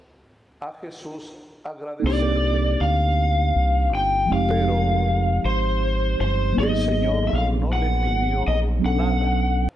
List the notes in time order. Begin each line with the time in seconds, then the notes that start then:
2.00 A#3 C4 D#4
2.04 C2 D4 G4 D5
2.80 D2 F5
3.56 C2
3.93 G1 G5
4.26 F3 G#3 C4
4.31 F1 D#4 G4 F5
5.45 G#1 C5
6.20 G1 C5
6.52 F#3 A#3 B3
6.58 G#1 D#4 G#4 D#5
7.27 E5
7.33 A#1 F5
7.73 F#5
8.09 G#1
8.47 A#1 D#5
8.79 F#3 B3
8.83 B1 C#4 D4 A4 F#5